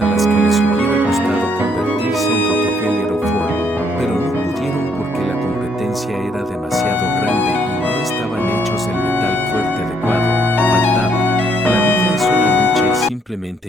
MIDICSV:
0, 0, Header, 1, 4, 480
1, 0, Start_track
1, 0, Key_signature, 5, "major"
1, 0, Tempo, 541028
1, 1422, Time_signature, 3, 2, 24, 8
1, 3347, Tempo, 589391
1, 5747, Tempo, 556586
1, 7667, Tempo, 541516
1, 11337, End_track
2, 0, Start_track
2, 0, Title_t, "Violin"
2, 0, Program_c, 0, 40
2, 0, Note_on_c, 0, 80, 78
2, 702, Note_on_c, 0, 85, 66
2, 715, Note_off_c, 0, 80, 0
2, 941, Note_off_c, 0, 85, 0
2, 947, Note_on_c, 0, 82, 69
2, 1167, Note_off_c, 0, 82, 0
2, 1173, Note_on_c, 0, 82, 70
2, 1416, Note_on_c, 0, 83, 66
2, 1430, Note_off_c, 0, 82, 0
2, 1643, Note_off_c, 0, 83, 0
2, 1649, Note_on_c, 0, 85, 69
2, 1766, Note_off_c, 0, 85, 0
2, 1771, Note_on_c, 0, 88, 61
2, 1821, Note_off_c, 0, 88, 0
2, 1893, Note_on_c, 0, 87, 73
2, 2601, Note_off_c, 0, 87, 0
2, 2862, Note_on_c, 0, 80, 60
2, 3104, Note_on_c, 0, 75, 60
2, 3117, Note_off_c, 0, 80, 0
2, 3350, Note_on_c, 0, 77, 52
2, 3362, Note_off_c, 0, 75, 0
2, 3583, Note_on_c, 0, 78, 47
2, 3595, Note_off_c, 0, 77, 0
2, 3690, Note_off_c, 0, 78, 0
2, 3695, Note_on_c, 0, 77, 52
2, 3741, Note_off_c, 0, 77, 0
2, 3811, Note_on_c, 0, 75, 48
2, 4046, Note_off_c, 0, 75, 0
2, 4049, Note_on_c, 0, 73, 45
2, 4291, Note_off_c, 0, 73, 0
2, 4298, Note_on_c, 0, 73, 50
2, 4788, Note_on_c, 0, 71, 37
2, 4801, Note_off_c, 0, 73, 0
2, 5274, Note_off_c, 0, 71, 0
2, 5747, Note_on_c, 0, 78, 82
2, 6228, Note_on_c, 0, 80, 85
2, 6241, Note_off_c, 0, 78, 0
2, 6463, Note_on_c, 0, 78, 73
2, 6476, Note_off_c, 0, 80, 0
2, 6691, Note_off_c, 0, 78, 0
2, 6696, Note_on_c, 0, 76, 79
2, 6928, Note_off_c, 0, 76, 0
2, 6935, Note_on_c, 0, 75, 78
2, 7004, Note_off_c, 0, 75, 0
2, 7173, Note_on_c, 0, 73, 81
2, 7657, Note_off_c, 0, 73, 0
2, 7666, Note_on_c, 0, 78, 85
2, 8376, Note_off_c, 0, 78, 0
2, 8631, Note_on_c, 0, 78, 85
2, 9113, Note_on_c, 0, 82, 97
2, 9127, Note_off_c, 0, 78, 0
2, 9346, Note_on_c, 0, 80, 86
2, 9359, Note_off_c, 0, 82, 0
2, 9586, Note_off_c, 0, 80, 0
2, 9592, Note_on_c, 0, 78, 89
2, 9833, Note_on_c, 0, 76, 91
2, 9846, Note_off_c, 0, 78, 0
2, 10070, Note_on_c, 0, 75, 94
2, 10083, Note_off_c, 0, 76, 0
2, 10542, Note_off_c, 0, 75, 0
2, 10547, Note_on_c, 0, 78, 107
2, 11254, Note_off_c, 0, 78, 0
2, 11273, Note_on_c, 0, 80, 90
2, 11337, Note_off_c, 0, 80, 0
2, 11337, End_track
3, 0, Start_track
3, 0, Title_t, "Grand piano"
3, 0, Program_c, 1, 0
3, 0, Control_c, 1, 64, 127
3, 0, Note_on_c, 1, 40, 53
3, 5, Control_c, 1, 64, 0
3, 126, Control_c, 1, 64, 127
3, 141, Note_off_c, 1, 40, 0
3, 141, Note_on_c, 1, 61, 48
3, 145, Note_on_c, 1, 68, 48
3, 148, Note_on_c, 1, 71, 48
3, 289, Note_off_c, 1, 61, 0
3, 291, Note_off_c, 1, 68, 0
3, 292, Note_off_c, 1, 71, 0
3, 302, Note_on_c, 1, 61, 39
3, 305, Note_on_c, 1, 68, 39
3, 310, Note_on_c, 1, 71, 47
3, 448, Note_off_c, 1, 61, 0
3, 450, Note_off_c, 1, 68, 0
3, 453, Note_off_c, 1, 71, 0
3, 463, Note_on_c, 1, 61, 42
3, 466, Note_on_c, 1, 68, 40
3, 467, Note_on_c, 1, 71, 51
3, 608, Note_off_c, 1, 61, 0
3, 610, Note_off_c, 1, 68, 0
3, 610, Note_off_c, 1, 71, 0
3, 621, Note_on_c, 1, 61, 43
3, 625, Note_on_c, 1, 68, 41
3, 629, Note_on_c, 1, 71, 43
3, 763, Note_off_c, 1, 61, 0
3, 768, Note_off_c, 1, 68, 0
3, 770, Note_off_c, 1, 71, 0
3, 776, Note_on_c, 1, 61, 48
3, 781, Note_on_c, 1, 68, 48
3, 785, Note_on_c, 1, 71, 50
3, 923, Note_off_c, 1, 61, 0
3, 925, Note_off_c, 1, 68, 0
3, 927, Note_off_c, 1, 71, 0
3, 932, Note_on_c, 1, 42, 56
3, 961, Control_c, 1, 64, 0
3, 1086, Control_c, 1, 64, 127
3, 1092, Note_off_c, 1, 42, 0
3, 1096, Note_on_c, 1, 61, 43
3, 1100, Note_on_c, 1, 66, 42
3, 1105, Note_on_c, 1, 70, 44
3, 1238, Note_off_c, 1, 61, 0
3, 1242, Note_off_c, 1, 66, 0
3, 1244, Note_off_c, 1, 70, 0
3, 1251, Note_on_c, 1, 61, 40
3, 1256, Note_on_c, 1, 66, 44
3, 1258, Note_on_c, 1, 70, 42
3, 1400, Note_off_c, 1, 61, 0
3, 1402, Note_off_c, 1, 66, 0
3, 1404, Note_off_c, 1, 70, 0
3, 1413, Note_on_c, 1, 44, 56
3, 1438, Control_c, 1, 64, 0
3, 1572, Note_off_c, 1, 44, 0
3, 1577, Note_on_c, 1, 59, 46
3, 1579, Note_on_c, 1, 63, 45
3, 1583, Note_on_c, 1, 68, 45
3, 1586, Control_c, 1, 64, 127
3, 1721, Note_off_c, 1, 59, 0
3, 1723, Note_off_c, 1, 63, 0
3, 1725, Note_off_c, 1, 68, 0
3, 1734, Note_on_c, 1, 59, 44
3, 1737, Note_on_c, 1, 63, 43
3, 1743, Note_on_c, 1, 68, 41
3, 1880, Note_off_c, 1, 59, 0
3, 1881, Note_off_c, 1, 63, 0
3, 1885, Note_off_c, 1, 68, 0
3, 1894, Note_on_c, 1, 59, 37
3, 1900, Note_on_c, 1, 63, 37
3, 1902, Note_on_c, 1, 68, 44
3, 2040, Note_off_c, 1, 59, 0
3, 2043, Note_off_c, 1, 63, 0
3, 2044, Note_off_c, 1, 68, 0
3, 2055, Note_on_c, 1, 59, 36
3, 2058, Note_on_c, 1, 63, 39
3, 2062, Note_on_c, 1, 68, 46
3, 2200, Note_off_c, 1, 59, 0
3, 2202, Note_off_c, 1, 63, 0
3, 2204, Note_off_c, 1, 68, 0
3, 2213, Note_on_c, 1, 59, 43
3, 2216, Note_on_c, 1, 63, 43
3, 2220, Note_on_c, 1, 68, 45
3, 2359, Note_off_c, 1, 59, 0
3, 2361, Note_off_c, 1, 63, 0
3, 2363, Note_off_c, 1, 68, 0
3, 2373, Note_on_c, 1, 59, 40
3, 2379, Note_on_c, 1, 63, 43
3, 2384, Note_on_c, 1, 68, 44
3, 2518, Note_off_c, 1, 59, 0
3, 2522, Note_off_c, 1, 63, 0
3, 2525, Note_off_c, 1, 68, 0
3, 2532, Note_on_c, 1, 59, 38
3, 2537, Note_on_c, 1, 63, 39
3, 2539, Note_on_c, 1, 68, 40
3, 2678, Note_off_c, 1, 59, 0
3, 2681, Note_off_c, 1, 63, 0
3, 2682, Note_off_c, 1, 68, 0
3, 2696, Note_on_c, 1, 59, 35
3, 2701, Note_on_c, 1, 63, 36
3, 2704, Note_on_c, 1, 68, 37
3, 2840, Note_off_c, 1, 59, 0
3, 2843, Note_off_c, 1, 63, 0
3, 2845, Note_off_c, 1, 68, 0
3, 2855, Note_on_c, 1, 40, 54
3, 2872, Control_c, 1, 64, 0
3, 3007, Control_c, 1, 64, 127
3, 3012, Note_off_c, 1, 40, 0
3, 3012, Note_on_c, 1, 59, 38
3, 3017, Note_on_c, 1, 64, 38
3, 3022, Note_on_c, 1, 68, 43
3, 3161, Note_off_c, 1, 59, 0
3, 3164, Note_off_c, 1, 64, 0
3, 3167, Note_off_c, 1, 68, 0
3, 3181, Note_on_c, 1, 59, 34
3, 3185, Note_on_c, 1, 64, 37
3, 3189, Note_on_c, 1, 68, 41
3, 3329, Note_off_c, 1, 59, 0
3, 3331, Note_off_c, 1, 64, 0
3, 3334, Note_off_c, 1, 68, 0
3, 3342, Note_on_c, 1, 41, 49
3, 3361, Control_c, 1, 64, 0
3, 3492, Note_off_c, 1, 41, 0
3, 3496, Note_on_c, 1, 59, 34
3, 3501, Note_on_c, 1, 61, 34
3, 3503, Note_on_c, 1, 68, 34
3, 3506, Control_c, 1, 64, 127
3, 3636, Note_off_c, 1, 59, 0
3, 3639, Note_off_c, 1, 61, 0
3, 3640, Note_off_c, 1, 68, 0
3, 3650, Note_on_c, 1, 59, 35
3, 3654, Note_on_c, 1, 61, 36
3, 3658, Note_on_c, 1, 68, 37
3, 3792, Note_off_c, 1, 59, 0
3, 3794, Note_off_c, 1, 61, 0
3, 3797, Note_off_c, 1, 68, 0
3, 3809, Note_on_c, 1, 42, 43
3, 3826, Control_c, 1, 64, 0
3, 3956, Control_c, 1, 64, 127
3, 3964, Note_off_c, 1, 42, 0
3, 3967, Note_on_c, 1, 58, 31
3, 3969, Note_on_c, 1, 64, 33
3, 3974, Note_on_c, 1, 66, 35
3, 4114, Note_off_c, 1, 58, 0
3, 4115, Note_off_c, 1, 64, 0
3, 4118, Note_off_c, 1, 66, 0
3, 4127, Note_on_c, 1, 58, 29
3, 4132, Note_on_c, 1, 64, 31
3, 4134, Note_on_c, 1, 66, 30
3, 4278, Note_off_c, 1, 58, 0
3, 4280, Note_off_c, 1, 64, 0
3, 4282, Note_off_c, 1, 66, 0
3, 4292, Note_on_c, 1, 35, 39
3, 4315, Control_c, 1, 64, 0
3, 4454, Note_off_c, 1, 35, 0
3, 4455, Note_on_c, 1, 59, 29
3, 4458, Control_c, 1, 64, 127
3, 4458, Note_on_c, 1, 63, 31
3, 4463, Note_on_c, 1, 66, 32
3, 4605, Note_off_c, 1, 59, 0
3, 4607, Note_off_c, 1, 63, 0
3, 4609, Note_off_c, 1, 66, 0
3, 4623, Note_on_c, 1, 59, 31
3, 4625, Note_on_c, 1, 63, 29
3, 4629, Note_on_c, 1, 66, 34
3, 4770, Note_off_c, 1, 59, 0
3, 4772, Note_off_c, 1, 63, 0
3, 4774, Note_off_c, 1, 66, 0
3, 4784, Note_on_c, 1, 59, 30
3, 4789, Note_on_c, 1, 63, 28
3, 4791, Note_on_c, 1, 66, 32
3, 4932, Note_off_c, 1, 59, 0
3, 4934, Note_off_c, 1, 63, 0
3, 4935, Note_off_c, 1, 66, 0
3, 4949, Note_on_c, 1, 59, 28
3, 4953, Note_on_c, 1, 63, 28
3, 4956, Note_on_c, 1, 66, 28
3, 5094, Note_off_c, 1, 59, 0
3, 5097, Note_off_c, 1, 63, 0
3, 5099, Note_off_c, 1, 66, 0
3, 5106, Note_on_c, 1, 59, 30
3, 5111, Note_on_c, 1, 63, 31
3, 5113, Note_on_c, 1, 66, 33
3, 5254, Note_off_c, 1, 59, 0
3, 5257, Note_off_c, 1, 63, 0
3, 5258, Note_off_c, 1, 66, 0
3, 5268, Note_on_c, 1, 59, 30
3, 5273, Note_on_c, 1, 63, 28
3, 5275, Note_on_c, 1, 66, 32
3, 5415, Note_off_c, 1, 59, 0
3, 5417, Note_off_c, 1, 63, 0
3, 5419, Note_off_c, 1, 66, 0
3, 5432, Note_on_c, 1, 59, 26
3, 5434, Note_on_c, 1, 63, 29
3, 5436, Note_on_c, 1, 66, 31
3, 5576, Note_off_c, 1, 59, 0
3, 5577, Note_off_c, 1, 63, 0
3, 5578, Note_off_c, 1, 66, 0
3, 5595, Note_on_c, 1, 59, 27
3, 5598, Note_on_c, 1, 63, 28
3, 5602, Note_on_c, 1, 66, 31
3, 5732, Note_off_c, 1, 59, 0
3, 5734, Note_off_c, 1, 63, 0
3, 5736, Note_off_c, 1, 66, 0
3, 5742, Note_on_c, 1, 47, 52
3, 5745, Note_on_c, 1, 35, 57
3, 5765, Control_c, 1, 64, 0
3, 5912, Control_c, 1, 64, 127
3, 6219, Note_on_c, 1, 59, 41
3, 6221, Note_on_c, 1, 63, 41
3, 6226, Note_on_c, 1, 66, 48
3, 6659, Note_off_c, 1, 59, 0
3, 6660, Note_off_c, 1, 63, 0
3, 6662, Note_off_c, 1, 66, 0
3, 6696, Note_on_c, 1, 59, 45
3, 6698, Note_on_c, 1, 63, 44
3, 6703, Note_on_c, 1, 66, 46
3, 7135, Note_off_c, 1, 47, 0
3, 7136, Note_off_c, 1, 35, 0
3, 7137, Note_off_c, 1, 59, 0
3, 7138, Note_off_c, 1, 63, 0
3, 7141, Note_off_c, 1, 66, 0
3, 7169, Note_on_c, 1, 34, 57
3, 7171, Note_on_c, 1, 46, 55
3, 7186, Control_c, 1, 64, 0
3, 7323, Control_c, 1, 64, 127
3, 7666, Note_on_c, 1, 61, 44
3, 7669, Note_on_c, 1, 66, 48
3, 8116, Note_off_c, 1, 61, 0
3, 8118, Note_off_c, 1, 66, 0
3, 8153, Note_on_c, 1, 61, 45
3, 8156, Note_on_c, 1, 66, 50
3, 8593, Note_off_c, 1, 34, 0
3, 8594, Note_off_c, 1, 46, 0
3, 8595, Note_off_c, 1, 61, 0
3, 8597, Note_off_c, 1, 66, 0
3, 8627, Note_on_c, 1, 34, 62
3, 8631, Note_on_c, 1, 46, 58
3, 8647, Control_c, 1, 64, 0
3, 8788, Control_c, 1, 64, 127
3, 9113, Note_on_c, 1, 61, 54
3, 9114, Note_on_c, 1, 64, 48
3, 9120, Note_on_c, 1, 66, 55
3, 9554, Note_off_c, 1, 61, 0
3, 9554, Note_off_c, 1, 64, 0
3, 9557, Note_off_c, 1, 66, 0
3, 9594, Note_on_c, 1, 61, 52
3, 9596, Note_on_c, 1, 64, 50
3, 9599, Note_on_c, 1, 66, 57
3, 10026, Note_off_c, 1, 34, 0
3, 10028, Note_off_c, 1, 46, 0
3, 10031, Note_off_c, 1, 61, 0
3, 10032, Note_off_c, 1, 64, 0
3, 10033, Note_off_c, 1, 66, 0
3, 10066, Note_on_c, 1, 35, 74
3, 10067, Note_on_c, 1, 47, 63
3, 10078, Control_c, 1, 64, 0
3, 10227, Control_c, 1, 64, 127
3, 10550, Note_on_c, 1, 59, 55
3, 10553, Note_on_c, 1, 63, 53
3, 10556, Note_on_c, 1, 66, 56
3, 10992, Note_off_c, 1, 59, 0
3, 10994, Note_off_c, 1, 63, 0
3, 10995, Note_off_c, 1, 66, 0
3, 11030, Note_on_c, 1, 59, 60
3, 11036, Note_on_c, 1, 63, 57
3, 11038, Note_on_c, 1, 66, 65
3, 11337, Note_off_c, 1, 35, 0
3, 11337, Note_off_c, 1, 47, 0
3, 11337, Note_off_c, 1, 59, 0
3, 11337, Note_off_c, 1, 63, 0
3, 11337, Note_off_c, 1, 66, 0
3, 11337, End_track
4, 0, Start_track
4, 0, Title_t, "Cello"
4, 0, Program_c, 2, 42
4, 0, Note_on_c, 2, 56, 89
4, 686, Note_off_c, 2, 56, 0
4, 691, Note_on_c, 2, 61, 82
4, 941, Note_on_c, 2, 58, 80
4, 954, Note_off_c, 2, 61, 0
4, 1169, Note_off_c, 2, 58, 0
4, 1174, Note_on_c, 2, 58, 66
4, 1245, Note_off_c, 2, 58, 0
4, 1414, Note_on_c, 2, 59, 78
4, 1485, Note_off_c, 2, 59, 0
4, 1651, Note_on_c, 2, 61, 71
4, 1700, Note_off_c, 2, 61, 0
4, 1781, Note_on_c, 2, 64, 73
4, 1898, Note_on_c, 2, 63, 80
4, 1911, Note_off_c, 2, 64, 0
4, 2617, Note_off_c, 2, 63, 0
4, 2856, Note_on_c, 2, 56, 75
4, 2927, Note_off_c, 2, 56, 0
4, 3097, Note_on_c, 2, 51, 64
4, 3168, Note_off_c, 2, 51, 0
4, 3350, Note_on_c, 2, 53, 57
4, 3578, Note_on_c, 2, 54, 55
4, 3590, Note_off_c, 2, 53, 0
4, 3691, Note_off_c, 2, 54, 0
4, 3696, Note_on_c, 2, 53, 53
4, 3742, Note_off_c, 2, 53, 0
4, 3811, Note_on_c, 2, 51, 53
4, 3876, Note_off_c, 2, 51, 0
4, 4055, Note_on_c, 2, 49, 50
4, 4294, Note_off_c, 2, 49, 0
4, 4304, Note_on_c, 2, 49, 60
4, 4787, Note_on_c, 2, 47, 45
4, 4799, Note_off_c, 2, 49, 0
4, 5273, Note_off_c, 2, 47, 0
4, 5752, Note_on_c, 2, 51, 61
4, 5821, Note_off_c, 2, 51, 0
4, 5985, Note_on_c, 2, 49, 62
4, 6232, Note_on_c, 2, 51, 55
4, 6245, Note_off_c, 2, 49, 0
4, 7165, Note_off_c, 2, 51, 0
4, 7170, Note_on_c, 2, 54, 56
4, 7666, Note_on_c, 2, 49, 58
4, 7679, Note_off_c, 2, 54, 0
4, 8153, Note_on_c, 2, 51, 67
4, 8166, Note_off_c, 2, 49, 0
4, 8380, Note_off_c, 2, 51, 0
4, 8386, Note_on_c, 2, 52, 60
4, 9093, Note_off_c, 2, 52, 0
4, 9108, Note_on_c, 2, 54, 61
4, 10061, Note_on_c, 2, 56, 74
4, 10075, Note_off_c, 2, 54, 0
4, 10305, Note_on_c, 2, 54, 74
4, 10318, Note_off_c, 2, 56, 0
4, 10544, Note_off_c, 2, 54, 0
4, 10552, Note_on_c, 2, 51, 69
4, 10791, Note_on_c, 2, 49, 76
4, 10804, Note_off_c, 2, 51, 0
4, 11024, Note_off_c, 2, 49, 0
4, 11029, Note_on_c, 2, 51, 69
4, 11337, Note_off_c, 2, 51, 0
4, 11337, End_track
0, 0, End_of_file